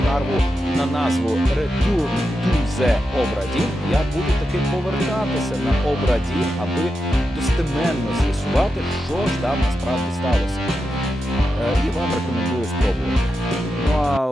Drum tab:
CC |x---------------|----------------|x---------------|----------------|
HH |--xxx-xxx-xxx-xx|x-xxx-xxx-x-x-xx|--xxx-xxx-xxx-xx|x-xxx-xxx-x-x-xx|
SD |----o-------o---|----o----o--o---|----o-------o---|----o-------o---|
BD |o-o-----o-o---o-|o-----o-o-------|o-o-----o-o---o-|o-----o---o-----|

CC |x---------------|
HH |--xxx-xxx-xxx-xx|
SD |----o-------o---|
BD |o-o-----o-o---o-|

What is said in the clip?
нарву на назву Return to the Obradin, я буду таки повертатися на Обрадін, аби достеменно з'ясувати, що ж там насправді сталося. Е, І вам рекомендую спробувати. Ну а